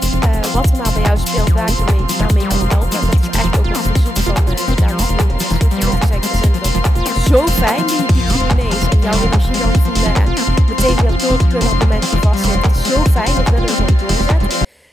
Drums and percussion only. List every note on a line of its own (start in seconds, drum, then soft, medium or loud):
0.02 open hi-hat loud
0.02 shaker loud
0.13 closed hi-hat soft
0.13 shaker soft
0.23 kick loud
0.23 clap loud
0.23 closed hi-hat medium
0.23 shaker medium
0.33 closed hi-hat soft
0.33 shaker soft
0.44 clap soft
0.44 open hi-hat loud
0.44 shaker medium
0.54 closed hi-hat soft
0.54 shaker soft
0.64 kick loud
0.64 closed hi-hat medium
0.64 shaker medium
0.75 closed hi-hat soft
0.75 shaker soft
0.85 open hi-hat loud
0.85 shaker loud
0.95 closed hi-hat soft
0.95 shaker soft
1.05 kick loud
1.05 clap loud
1.05 closed hi-hat medium
1.05 shaker medium
1.16 closed hi-hat soft
1.16 shaker soft
1.26 open hi-hat loud
1.26 shaker loud
1.37 shaker soft
1.47 kick loud
1.47 closed hi-hat medium
1.47 shaker medium
1.57 closed hi-hat soft
1.57 shaker soft
1.68 open hi-hat loud
1.68 shaker medium
1.78 closed hi-hat soft
1.78 shaker soft
1.88 kick loud
1.88 clap loud
1.88 closed hi-hat medium
1.88 shaker soft
1.99 closed hi-hat soft
2.09 open hi-hat loud
2.09 shaker medium
2.19 shaker soft
2.29 kick loud
2.29 closed hi-hat medium
2.29 shaker medium
2.40 closed hi-hat soft
2.40 shaker soft
2.51 open hi-hat loud
2.51 shaker medium
2.61 closed hi-hat soft
2.61 shaker soft
2.71 kick loud
2.71 clap loud
2.71 closed hi-hat medium
2.71 shaker soft
2.81 closed hi-hat soft
2.81 shaker soft
2.92 open hi-hat loud
2.92 shaker loud
3.02 shaker soft
3.12 kick loud
3.12 closed hi-hat medium
3.12 shaker soft
3.23 closed hi-hat soft
3.23 shaker soft
3.33 open hi-hat loud
3.33 shaker medium
3.44 closed hi-hat soft
3.44 shaker soft
3.54 kick loud
3.54 clap loud
3.54 closed hi-hat medium
3.54 shaker soft
3.64 closed hi-hat soft
3.75 clap soft
3.75 open hi-hat loud
3.75 shaker medium
3.84 closed hi-hat soft
3.84 shaker soft
3.95 kick loud
3.95 closed hi-hat medium
3.95 shaker medium
4.06 closed hi-hat soft
4.06 shaker soft
4.16 open hi-hat loud
4.16 shaker medium
4.26 closed hi-hat soft
4.26 shaker soft
4.36 kick loud
4.36 clap loud
4.36 closed hi-hat medium
4.36 shaker medium
4.47 closed hi-hat soft
4.47 shaker soft
4.57 open hi-hat loud
4.57 shaker medium
4.68 shaker soft
4.78 kick loud
4.78 closed hi-hat loud
4.78 shaker soft
4.88 closed hi-hat soft
4.88 shaker soft
4.99 open hi-hat loud
4.99 shaker medium
5.09 closed hi-hat soft
5.09 shaker soft
5.20 kick loud
5.20 clap loud
5.20 closed hi-hat loud
5.20 shaker medium
5.30 closed hi-hat soft
5.39 open hi-hat loud
5.39 shaker medium
5.50 closed hi-hat soft
5.50 shaker soft
5.61 kick loud
5.61 closed hi-hat loud
5.61 shaker medium
5.71 closed hi-hat soft
5.71 shaker soft
5.81 open hi-hat loud
5.81 shaker medium
5.92 closed hi-hat soft
5.92 shaker soft
6.02 kick loud
6.02 clap loud
6.02 closed hi-hat medium
6.02 shaker soft
6.12 closed hi-hat soft
6.12 shaker soft
6.23 open hi-hat loud
6.23 shaker medium
6.34 shaker soft
6.43 kick loud
6.43 closed hi-hat loud
6.43 shaker medium
6.54 closed hi-hat soft
6.54 shaker soft
6.64 open hi-hat loud
6.64 shaker medium
6.75 closed hi-hat soft
6.75 shaker soft
6.85 kick loud
6.85 clap loud
6.85 closed hi-hat loud
6.85 shaker medium
6.95 closed hi-hat soft
6.95 shaker soft
7.06 clap soft
7.06 open hi-hat loud
7.06 shaker loud
7.15 closed hi-hat soft
7.15 shaker soft
7.26 kick loud
7.26 closed hi-hat loud
7.26 shaker medium
7.37 closed hi-hat soft
7.37 shaker soft
7.47 open hi-hat loud
7.47 shaker medium
7.57 closed hi-hat soft
7.57 shaker soft
7.68 clap loud
7.68 closed hi-hat loud
7.68 shaker medium
7.78 closed hi-hat soft
7.78 shaker soft
7.88 open hi-hat loud
7.88 shaker medium
7.99 closed hi-hat soft
7.99 shaker soft
8.09 kick loud
8.09 closed hi-hat loud
8.09 crash loud
8.20 closed hi-hat soft
8.30 open hi-hat loud
8.40 closed hi-hat soft
8.51 kick loud
8.51 clap loud
8.51 closed hi-hat loud
8.61 closed hi-hat soft
8.71 clap soft
8.71 open hi-hat loud
8.82 closed hi-hat soft
8.92 kick loud
8.92 closed hi-hat medium
9.02 closed hi-hat soft
9.13 open hi-hat loud
9.23 closed hi-hat soft
9.33 kick loud
9.33 clap loud
9.33 closed hi-hat loud
9.44 closed hi-hat soft
9.54 open hi-hat loud
9.75 kick loud
9.75 closed hi-hat loud
9.85 closed hi-hat soft
9.95 open hi-hat loud
10.06 closed hi-hat soft
10.16 kick loud
10.16 clap loud
10.16 closed hi-hat medium
10.26 closed hi-hat soft
10.37 open hi-hat loud
10.47 closed hi-hat soft
10.57 kick loud
10.57 closed hi-hat medium
10.68 closed hi-hat soft
10.78 open hi-hat loud
10.89 open hi-hat medium
10.99 kick loud
10.99 clap loud
10.99 closed hi-hat medium
11.09 closed hi-hat soft
11.20 open hi-hat loud
11.40 kick loud
11.40 closed hi-hat medium
11.51 closed hi-hat soft
11.61 open hi-hat loud
11.71 closed hi-hat soft
11.82 kick loud
11.82 clap loud
11.82 closed hi-hat medium
11.92 closed hi-hat soft
12.02 clap soft
12.02 open hi-hat loud
12.13 closed hi-hat soft
12.23 kick loud
12.23 closed hi-hat medium
12.33 closed hi-hat soft
12.44 open hi-hat loud
12.54 closed hi-hat soft
12.64 kick loud
12.64 clap loud
12.64 closed hi-hat medium
12.75 closed hi-hat soft
12.85 open hi-hat loud
13.06 kick loud
13.06 closed hi-hat medium
13.16 closed hi-hat soft
13.26 open hi-hat loud
13.37 closed hi-hat soft
13.47 kick loud
13.47 clap loud
13.47 closed hi-hat medium
13.57 closed hi-hat soft
13.68 open hi-hat loud
13.78 closed hi-hat soft
13.88 kick loud
13.88 closed hi-hat medium
13.99 closed hi-hat soft
14.09 open hi-hat loud
14.20 open hi-hat medium
14.30 kick loud
14.30 clap loud
14.30 closed hi-hat medium
14.40 closed hi-hat soft
14.51 open hi-hat loud